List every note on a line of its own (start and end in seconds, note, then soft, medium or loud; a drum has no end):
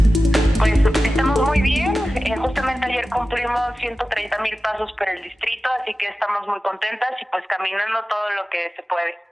0.00 1.54 A1 medium
0.05 0.11 A3 medium
0.05 closed hi-hat soft
0.15 0.24 E4 medium
0.15 closed hi-hat medium
0.25 0.34 C#4 medium
0.25 closed hi-hat soft
0.35 0.41 A4 loud
0.35 snare loud
0.35 closed hi-hat soft
0.45 kick loud
0.45 closed hi-hat soft
0.55 0.61 A3 medium
0.55 closed hi-hat medium
0.65 0.74 E4 medium
0.65 closed hi-hat soft
0.75 0.84 C#4 medium
0.75 kick loud
0.75 closed hi-hat soft
0.85 0.91 A4 loud
0.85 closed hi-hat soft
0.95 snare loud
0.95 closed hi-hat medium
1.05 1.11 A3 medium
1.05 closed hi-hat soft
1.16 1.24 E4 medium
1.16 closed hi-hat soft
1.26 1.34 C#4 medium
1.26 closed hi-hat soft
1.36 1.41 A4 loud
1.36 closed hi-hat medium
1.46 closed hi-hat soft
1.56 3.15 C2 medium
1.56 1.62 G3 medium
1.56 kick loud
1.56 closed hi-hat soft
1.66 1.75 C4 medium
1.66 closed hi-hat soft
1.76 1.85 B3 medium
1.76 closed hi-hat medium
1.86 1.92 E4 loud
1.86 closed hi-hat soft
1.96 snare loud
1.96 closed hi-hat soft
2.06 2.12 G3 medium
2.06 kick medium
2.06 closed hi-hat soft
2.16 2.25 C4 medium
2.16 closed hi-hat medium
2.26 2.35 B3 medium
2.26 closed hi-hat soft
2.36 2.42 E4 medium
2.36 closed hi-hat soft
2.46 kick loud
2.46 closed hi-hat soft
2.57 2.62 G3 medium
2.57 snare loud
2.67 2.75 C4 medium
2.67 closed hi-hat soft
2.77 2.85 B3 medium
2.77 closed hi-hat soft
2.87 2.92 E4 loud
2.87 closed hi-hat soft
2.97 closed hi-hat soft
3.04 3.13 G3 medium
3.04 closed hi-hat medium
3.07 closed hi-hat soft
3.10 closed hi-hat medium
3.17 4.76 A1 medium
3.17 3.25 E4 medium
3.17 kick loud
3.17 closed hi-hat medium
3.27 3.36 C#4 medium
3.27 closed hi-hat soft
3.37 3.43 A4 medium
3.37 closed hi-hat medium
3.47 closed hi-hat soft
3.57 3.63 A3 medium
3.57 snare loud
3.57 closed hi-hat soft
3.67 3.76 E4 medium
3.67 kick medium
3.67 closed hi-hat soft
3.77 3.86 C#4 medium
3.77 closed hi-hat medium
3.87 3.93 A4 loud
3.87 closed hi-hat soft
3.97 kick loud
3.97 closed hi-hat soft
4.08 4.13 A3 medium
4.08 closed hi-hat soft
4.14 4.26 E4 medium
4.14 snare loud
4.14 closed hi-hat soft
4.18 closed hi-hat soft
4.20 closed hi-hat soft
4.23 closed hi-hat soft
4.25 4.36 C#4 medium
4.25 closed hi-hat medium
4.28 closed hi-hat medium
4.30 closed hi-hat medium
4.33 closed hi-hat medium
4.35 4.43 A4 loud
4.35 closed hi-hat medium
4.38 closed hi-hat soft
4.48 closed hi-hat soft
4.58 4.64 A3 medium
4.58 closed hi-hat medium
4.68 4.77 E4 medium
4.68 closed hi-hat soft
4.78 6.37 C2 medium
4.78 4.87 B3 medium
4.78 kick loud
4.78 closed hi-hat soft
4.88 4.94 E4 loud
4.88 closed hi-hat soft
4.98 closed hi-hat medium
5.08 5.14 G3 medium
5.08 closed hi-hat soft
5.18 5.27 C4 medium
5.18 snare loud
5.18 closed hi-hat soft
5.22 snare medium
5.25 5.37 B3 medium
5.25 kick medium
5.25 snare medium
5.25 closed hi-hat soft
5.38 5.44 E4 loud
5.38 closed hi-hat medium
5.49 closed hi-hat soft
5.59 5.64 G3 medium
5.59 closed hi-hat medium
5.69 5.77 C4 medium
5.69 closed hi-hat soft
5.79 5.82 C4 medium
5.79 snare loud
5.79 closed hi-hat medium
5.84 snare medium
5.89 5.94 E4 medium
5.89 snare medium
5.89 closed hi-hat soft
5.94 snare medium
5.99 closed hi-hat soft
6.09 6.15 E4 loud
6.09 closed hi-hat soft
6.19 6.25 B4 medium
6.29 6.38 C4 medium
6.29 closed hi-hat medium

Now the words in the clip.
Pues estamos muy bien. Eh, justamente ayer cumplimos 130 mil pasos por el distrito, así que estamos muy contentas y pues caminando todo lo que se puede.